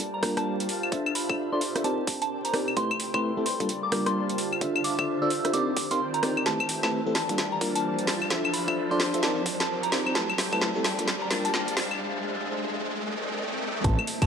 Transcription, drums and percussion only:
0.00 closed hi-hat
0.23 kick, cross-stick, open hi-hat
0.37 cross-stick, closed hi-hat
0.60 closed hi-hat
0.69 open hi-hat
0.83 claves
0.92 kick, closed hi-hat
1.06 claves
1.15 open hi-hat
1.29 kick, claves
1.61 open hi-hat
1.76 cross-stick, closed hi-hat
1.84 closed hi-hat
2.07 kick, open hi-hat
2.22 closed hi-hat
2.45 closed hi-hat
2.54 cross-stick, open hi-hat
2.68 claves
2.77 kick, closed hi-hat
2.91 claves
3.00 open hi-hat
3.14 kick, claves
3.46 open hi-hat
3.60 kick, closed hi-hat
3.69 closed hi-hat
3.92 kick, cross-stick, open hi-hat
4.06 cross-stick, closed hi-hat
4.29 closed hi-hat
4.38 open hi-hat
4.53 claves
4.61 kick, closed hi-hat
4.76 claves
4.84 open hi-hat
4.99 kick, claves
5.30 open hi-hat
5.45 cross-stick, closed hi-hat
5.54 closed hi-hat
5.77 kick, open hi-hat
5.91 closed hi-hat
6.14 closed hi-hat
6.23 cross-stick, open hi-hat
6.37 claves
6.46 kick, snare, closed hi-hat
6.60 claves
6.69 open hi-hat
6.83 kick, snare, claves
7.15 snare, open hi-hat
7.29 kick, closed hi-hat
7.38 snare, closed hi-hat
7.61 kick, open hi-hat
7.76 closed hi-hat
7.99 closed hi-hat
8.07 snare, open hi-hat
8.22 claves
8.30 kick, snare, closed hi-hat
8.45 claves
8.54 open hi-hat
8.68 kick, claves
9.00 snare, open hi-hat
9.14 closed hi-hat
9.23 snare, closed hi-hat
9.46 kick, open hi-hat
9.60 snare, closed hi-hat
9.83 closed hi-hat
9.92 snare, open hi-hat
10.06 claves
10.15 kick, snare, closed hi-hat
10.29 claves
10.38 snare, open hi-hat
10.53 kick, claves
10.61 snare
10.84 snare, open hi-hat
10.99 kick, closed hi-hat
11.08 snare, closed hi-hat
11.31 kick, snare, open hi-hat
11.45 closed hi-hat
11.54 snare
11.68 closed hi-hat
11.77 snare, open hi-hat
11.91 claves
13.84 kick, closed hi-hat
13.99 claves
14.07 open hi-hat
14.22 kick, closed hi-hat, claves

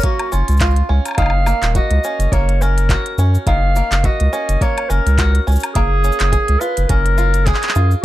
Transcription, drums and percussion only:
0.01 kick, closed hi-hat, cabasa
0.19 closed hi-hat, low woodblock
0.32 cabasa
0.48 closed hi-hat, cabasa
0.51 cabasa
0.57 kick, clap, closed hi-hat, cabasa
0.61 cabasa
0.66 cabasa
0.71 cabasa
0.76 closed hi-hat
1.05 closed hi-hat, cabasa, low woodblock
1.08 low woodblock
1.11 low woodblock
1.15 kick, closed hi-hat, low woodblock
1.18 cabasa, low woodblock
1.22 low woodblock
1.26 low woodblock
1.30 low woodblock
1.46 cabasa, low woodblock
1.63 clap, closed hi-hat, cabasa
1.75 kick, closed hi-hat, cabasa
1.91 closed hi-hat
2.04 cabasa
2.20 closed hi-hat, cabasa
2.32 kick, closed hi-hat, cabasa
2.49 closed hi-hat
2.62 cabasa
2.78 closed hi-hat, cabasa
2.89 kick, clap, closed hi-hat, cabasa
3.06 closed hi-hat
3.18 cabasa
3.35 cabasa
3.47 kick, closed hi-hat, cabasa
3.76 cabasa
3.92 clap, closed hi-hat, cabasa
4.04 kick, closed hi-hat, cabasa
4.20 closed hi-hat
4.33 cabasa
4.49 closed hi-hat, cabasa
4.61 kick, closed hi-hat, cabasa
4.78 closed hi-hat, low woodblock
4.90 cabasa
5.07 closed hi-hat, cabasa
5.18 kick, clap, closed hi-hat, cabasa
5.35 closed hi-hat
5.48 cabasa
5.52 cabasa
5.56 cabasa
5.60 closed hi-hat, cabasa, low woodblock
5.64 cabasa
5.75 kick, closed hi-hat, cabasa
6.04 cabasa
6.12 cabasa
6.20 clap, closed hi-hat
6.33 kick, closed hi-hat, cabasa
6.48 closed hi-hat
6.61 cabasa
6.77 closed hi-hat, cabasa
6.89 kick, closed hi-hat, cabasa
7.06 closed hi-hat
7.18 cabasa
7.34 closed hi-hat, cabasa
7.47 kick, clap, closed hi-hat, cabasa
7.54 clap
7.63 clap, closed hi-hat
7.69 clap
7.75 cabasa
7.91 cabasa

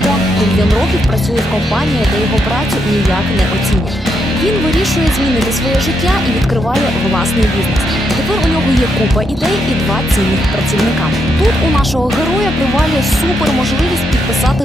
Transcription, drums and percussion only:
0.03 snare, open hi-hat
0.38 snare
0.54 floor tom
0.71 kick, open hi-hat
1.04 kick
1.37 snare, open hi-hat
2.04 kick, open hi-hat
2.38 kick
2.71 snare, open hi-hat
3.05 kick
3.39 kick, open hi-hat
3.73 kick
4.06 snare, open hi-hat
4.73 kick, open hi-hat
5.07 kick
5.41 snare, open hi-hat
5.75 kick
6.08 kick, open hi-hat
6.42 kick
6.75 snare, open hi-hat
7.43 kick, open hi-hat
7.76 kick
8.10 snare, open hi-hat
8.44 kick
8.77 kick, open hi-hat
9.11 kick
9.44 snare, open hi-hat
10.11 kick, open hi-hat
10.44 kick
10.78 snare, open hi-hat
11.13 snare
11.28 floor tom
11.45 kick, open hi-hat
11.78 kick
12.12 snare, open hi-hat
12.79 kick, open hi-hat
13.13 kick
13.46 snare, open hi-hat
13.79 kick
14.13 kick, open hi-hat
14.46 kick

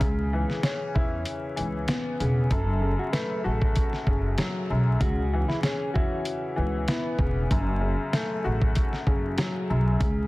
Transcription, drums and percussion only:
0.01 kick, closed hi-hat
0.50 snare
0.63 snare, closed hi-hat
0.96 kick
1.25 closed hi-hat
1.57 closed hi-hat
1.88 snare, closed hi-hat
2.20 closed hi-hat
2.51 kick, closed hi-hat
3.13 snare, closed hi-hat
3.62 kick
3.75 kick, closed hi-hat
3.93 snare
4.07 kick
4.38 snare, closed hi-hat
5.01 kick, closed hi-hat
5.50 snare
5.63 snare, closed hi-hat
5.96 kick
6.25 closed hi-hat
6.88 snare, closed hi-hat
7.19 kick
7.51 kick, closed hi-hat
8.13 snare, closed hi-hat
8.62 kick
8.75 kick, closed hi-hat
8.93 snare
9.07 kick
9.38 snare, closed hi-hat
10.01 kick, closed hi-hat

